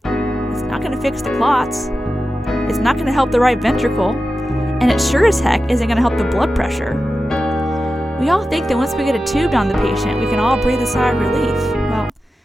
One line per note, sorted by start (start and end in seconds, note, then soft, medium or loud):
0.03 2.03 G#1 medium
0.03 1.22 G#2 medium
0.03 2.45 F#3 soft
0.03 4.85 G#3 soft
0.03 0.88 B3 medium
0.03 3.65 B3 soft
0.03 2.45 D#4 soft
0.03 2.45 F#4 medium
0.03 0.89 F#4 medium
0.03 7.26 G#4 soft
0.03 3.64 G#4 soft
0.03 0.89 G#4 medium
0.03 3.64 B4 soft
0.03 0.89 D#5 medium
0.03 4.85 D#5 medium
1.25 2.10 B3 medium
1.25 2.09 F#4 medium
1.25 2.10 G#4 soft
1.25 2.10 C#5 medium
2.06 2.43 G1 medium
2.45 3.64 G#1 medium
2.45 3.64 G#2 soft
2.45 3.66 E3 soft
2.45 3.30 B3 medium
2.45 3.30 E4 medium
2.45 3.68 E4 soft
2.45 3.31 G#4 medium
2.45 4.86 D#5 soft
2.45 3.31 D#5 medium
3.67 4.45 G#1 medium
3.67 4.85 G#2 medium
3.67 4.89 F#3 soft
3.67 3.75 B3 soft
3.67 4.89 C4 soft
3.67 4.52 F#4 soft
3.67 4.89 F#4 medium
3.67 4.52 G#4 soft
3.67 4.89 G#4 soft
3.67 4.89 C5 soft
3.67 4.52 D#5 medium
3.75 4.55 C4 medium
4.50 4.86 C2 medium
4.87 6.87 C#2 medium
4.87 6.06 C#3 soft
4.87 7.29 G#3 soft
4.87 7.28 B3 soft
4.87 5.73 B3 medium
4.87 7.28 E4 medium
4.87 5.73 E4 medium
4.87 5.73 G#4 medium
4.87 7.29 G#4 medium
4.87 9.58 C#5 medium
4.87 5.73 C#5 medium
4.91 7.30 E3 soft
4.91 7.30 B3 soft
4.91 9.70 C#4 soft
6.09 6.93 B3 medium
6.09 6.93 E4 soft
6.09 6.94 G#4 medium
6.09 6.17 A4 soft
6.17 6.97 A#4 medium
6.91 7.28 D2 medium
7.30 9.29 D#2 medium
7.30 8.47 D#3 medium
7.30 9.72 D#3 soft
7.30 9.71 G3 soft
7.30 8.14 A#3 medium
7.30 9.72 A#3 soft
7.30 8.14 D#4 medium
7.30 9.58 D#4 medium
7.30 8.14 G4 medium
7.30 9.58 G4 soft
7.30 9.72 G4 medium
7.30 9.58 A#4 soft
7.30 8.15 C#5 medium
8.52 9.35 A#3 medium
8.52 9.36 D#4 medium
8.52 9.36 G4 soft
8.52 9.76 G4 medium
8.52 9.36 D#5 medium
8.93 9.30 A#5 soft
9.33 9.70 G1 medium
9.33 9.71 G5 soft
9.74 10.90 G#1 medium
9.74 10.91 G#2 soft
9.74 12.10 F#3 soft
9.74 10.57 G#3 medium
9.74 12.10 G#3 soft
9.74 12.10 B3 soft
9.74 12.10 B3 medium
9.74 10.57 D#4 medium
9.74 10.57 F#4 medium
9.74 12.10 F#4 medium
9.74 12.10 G#4 medium
9.74 12.10 G#4 soft
9.74 9.80 A#4 medium
9.74 10.97 B4 medium
9.74 12.10 D#5 soft
9.74 12.10 D#5 medium
9.81 10.60 B4 medium
10.93 11.31 F#1 medium
10.93 11.77 G#3 medium
10.93 11.78 D#4 soft
10.93 11.78 F#4 soft
10.93 11.01 A#4 soft
10.93 11.76 A#4 medium
11.01 11.81 B3 medium
11.33 11.70 F#1 medium
11.75 12.10 G1 medium
11.75 12.10 G#4 medium